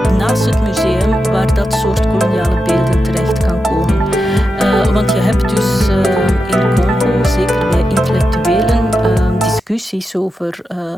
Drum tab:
HH |xxxxxxxx|xxxxxxxx|xxxxxxxx|xxxxxxxx|
BD |o-o-o-o-|o-o-o-o-|o-o-o-o-|o-o-o-o-|

HH |xxxxxxxx|
BD |o-o-o-o-|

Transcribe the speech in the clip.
naast het museum waar dat soort koloniale beelden terecht kan komen. Uh, want je hebt dus uh, in Congo, zeker bij intellectuelen, uh, discussies over